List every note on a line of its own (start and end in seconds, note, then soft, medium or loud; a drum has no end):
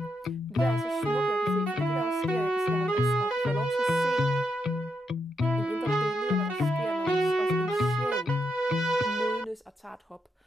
0.00 0.24 B4 loud
0.26 0.48 E3 medium
0.56 0.78 B2 loud
0.56 1.02 E4 medium
1.03 1.25 D3 medium
1.03 1.61 G#4 medium
1.47 1.68 F#3 medium
1.66 1.78 F#4 medium
1.77 1.99 D3 medium
1.77 2.23 E4 medium
2.24 2.45 E3 medium
2.24 2.86 F#4 loud
2.67 2.89 E3 medium
2.88 3.27 G#4 loud
2.98 3.19 B2 medium
3.31 3.45 B4 loud
3.45 3.66 C#3 medium
3.45 5.06 B4 loud
3.89 4.10 E3 medium
4.18 4.40 C#3 medium
4.66 4.87 E3 medium
5.10 5.31 E3 medium
5.39 5.61 B2 loud
5.39 5.84 E4 medium
5.86 6.07 D3 medium
5.86 6.43 G#4 medium
6.30 6.51 F#3 medium
6.49 6.61 F#4 medium
6.60 6.81 D3 medium
6.60 7.07 E4 medium
7.07 7.28 E3 medium
7.07 7.63 F#4 loud
7.50 7.71 E3 medium
7.68 8.11 G#4 loud
7.80 8.02 B2 medium
8.12 8.19 B4 loud
8.27 8.49 C#3 medium
8.27 9.44 B4 loud
8.71 8.92 E3 medium
9.01 muted clean electric guitar stroke medium